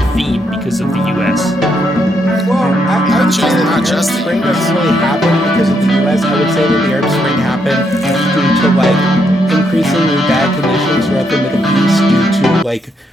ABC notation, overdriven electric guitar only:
X:1
M:4/4
L:1/16
Q:1/4=133
K:D
V:1 name="Overdriven electric guitar" clef=bass
D, z3 A, z2 C, D, D, D,2 F, z2 D, | D, z3 A, z2 C, D, D, D,2 F, z2 D, | E, z3 B, z2 D, E, E, E,2 G, z2 E, | E, z3 B, z2 D, E, E, E,2 G, z2 E, |
D, z3 A, z2 C, D, D, D,2 F, z2 D, | D, z3 A, z2 C, D, D, D,2 F, z2 D, | E, z3 B, z2 D, E, E, E,2 G, z2 E, |]